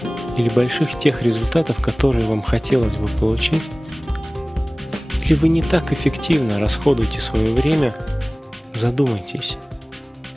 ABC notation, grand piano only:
X:1
M:4/4
L:1/8
Q:"Swing 16ths" 1/4=86
K:Gphr
V:1 name="Grand piano"
[F,A,=B,DG]8 | [E,G,CGd]8 | [F,A,=B,DG]8 |]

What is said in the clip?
или больших тех результатов, которые вам хотелось бы получить, или вы не так эффективно расходуете свое время, задумайтесь,